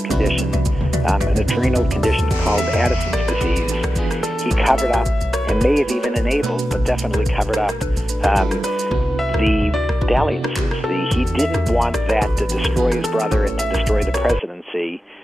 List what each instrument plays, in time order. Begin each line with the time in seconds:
Already playing: fm electric piano G3 D4 E4 F4 A4 B4
0.10 log drum bass C2, fm electric piano C3 C4 D4 E4 F#4 B4, synth pluck F#4 B4 D5 E5, kick, high tom, shaker
0.26 high tom, shaker
0.38 high tom, shaker
0.53 log drum bass C2, synth pluck F#4 B4 D5 E5, high tom, shaker
0.65 kick, mid tom, shaker
0.81 log drum bass D2, mid tom
0.93 synth pluck F#4 B4 D5 E5, mid tom, shaker
1.08 log drum bass B1, mid tom, shaker
1.20 log drum bass B1, synth pluck F#4 B4 D5 E5, kick, mid tom, shaker
1.36 log drum bass C2, mid tom, shaker
1.47 fm electric piano C3 C4 D4 E4 F#4 B4, mid tom, shaker
1.63 log drum bass B1, synth pluck F#4 B4 D5 E5, mid tom, shaker
1.76 log drum bass B1, fm electric piano G4 E5, kick, floor tom, shaker
1.91 fm electric piano F#4 D5, floor tom, shaker
2.03 log drum bass C2, fm electric piano E4 C5, synth pluck F#4 B4 D5 E5, grand piano A4, floor tom, open hi-hat, shaker
2.18 log drum bass D2, fm electric piano D4 B4, floor tom, shaker
2.30 log drum bass E2, fm electric piano E3 B3 D4 F#4 G4 A4, synth pluck G4 A4 D5 F#5, kick, downlifter, shaker
2.46 shaker
2.58 grand piano E5, shaker
2.73 log drum bass E2, synth pluck G4 A4 D5 F#5, cross-stick, shaker
2.85 kick, shaker
3.01 shaker
3.13 log drum bass A1, synth pluck G4 A4 D5 F#5, grand piano D5, cross-stick, shaker
3.28 grand piano B4, cross-stick, shaker
3.41 log drum bass B1, synth pluck G4 A4 D5 F#5, kick, shaker
3.56 log drum bass A1, shaker
3.67 fm electric piano E3 B3 D4 F#4 G4 A4, shaker
3.83 log drum bass B1, synth pluck G4 A4 D5 F#5, cross-stick, shaker
3.95 fm electric piano E3 B3 D4 F4 G#4, kick, shaker
4.11 cross-stick, shaker
4.22 fm electric piano E3 B3 D4 F4 G#4, synth pluck F4 G#4 D5, grand piano A4, shaker
4.39 shaker
4.50 log drum bass A1, fm electric piano A3 E4 F#4 G4 B4 C#5, synth pluck F#4 G4 B4 C#5, kick, shaker
4.66 shaker
4.78 grand piano E5, shaker
4.93 log drum bass A1, synth pluck F#4 G4 B4 C#5, cross-stick, shaker
5.06 kick, shaker
5.21 log drum bass B1, shaker
5.33 synth pluck F#4 G4 B4 C#5, grand piano C#5, cross-stick, shaker
5.48 log drum bass G1, grand piano B4, cross-stick, shaker
5.61 synth pluck F#4 G4 B4 C#5, kick, shaker
5.77 shaker
5.87 fm electric piano A3 E4 F#4 G4 B4 C#5, shaker
6.03 synth pluck F#4 G4 B4 C#5, cross-stick, shaker
6.16 kick, shaker
6.31 shaker
6.42 fm electric piano B2 A3 D4 F#4 B4, synth pluck D4 A4 B4, shaker
6.59 shaker
6.71 log drum bass B1, synth pluck D4 A4 B4, kick, shaker
6.86 shaker
6.99 shaker
7.13 log drum bass B1, synth pluck D4 A4 B4, cross-stick, shaker
7.26 kick, shaker
7.41 shaker
7.53 log drum bass A1, synth pluck D4 A4 B4, cross-stick, shaker
7.69 cross-stick, shaker
7.81 log drum bass B1, synth pluck D4 A4 B4, kick, shaker
7.96 log drum bass A1, fm electric piano A4, shaker
8.09 fm electric piano D4 B4, shaker
8.24 log drum bass B1, synth pluck D4 A4 B4, fm electric piano F#4 D5, cross-stick, shaker
8.35 fm electric piano G3 D4 E4 F4 A4 B4, kick, shaker
8.51 cross-stick, shaker
8.63 fm electric piano G3 D4 E4 F4 A4 D5, synth pluck E4 F4 A4 B4, grand piano B4, shaker
8.79 shaker
8.90 log drum bass C2, fm electric piano C3 B3 D4 E4 F#4, synth pluck D4 E4 F#4 B4, kick
9.19 grand piano E5
9.34 log drum bass C2, synth pluck D4 E4 F#4 B4, cross-stick
9.46 kick
9.62 log drum bass D2
9.74 synth pluck D4 E4 F#4 B4, grand piano D5
9.89 log drum bass B1, cross-stick
10.01 synth pluck D4 E4 F#4 B4, kick
10.17 mid tom
10.28 fm electric piano C3 B3 D4 E4 F#4
10.44 synth pluck D4 E4 F#4 B4, cross-stick
10.56 kick, clap
10.71 cross-stick
10.83 fm electric piano C3 B3 D4 E4 F#4, synth pluck D4 E4 F#4 B4, grand piano A4
11.11 log drum bass E2, fm electric piano E3 B3 D4 F#4 G4 A4, synth pluck D4 F#4 G4 A4, kick, shaker
11.27 shaker
11.39 grand piano E5, shaker
11.54 log drum bass E2, synth pluck D4 F#4 G4 A4, cross-stick, shaker
11.66 kick, shaker
11.81 shaker
11.94 log drum bass A1, synth pluck D4 F#4 G4 A4, grand piano D5, cross-stick, shaker
12.09 grand piano B4, cross-stick, shaker
12.21 log drum bass B1, synth pluck D4 F#4 G4 A4, kick, shaker
12.37 log drum bass A1, shaker
12.48 fm electric piano E3 B3 D4 F#4 G4 B4, shaker
12.64 log drum bass B1, synth pluck D4 F#4 G4 A4, cross-stick, shaker
12.76 fm electric piano E3 B3 D4 F4 G#4, kick, shaker
12.92 cross-stick, shaker
13.03 fm electric piano E3 B3 D4 F4 G#4, synth pluck D4 F4 G#4, grand piano A4, shaker
13.19 shaker
13.31 log drum bass A1, fm electric piano A3 E4 F#4 G4 B4 C#5, synth pluck C#4 F#4 G4 B4, kick, shaker
13.47 shaker
13.59 grand piano E5, shaker
13.74 log drum bass A1, synth pluck C#4 F#4 G4 B4, cross-stick, shaker
13.87 kick, shaker
14.02 log drum bass B1, shaker
14.14 synth pluck C#4 F#4 G4 B4, grand piano C#5, cross-stick, shaker
14.29 log drum bass G1, grand piano B4, cross-stick, shaker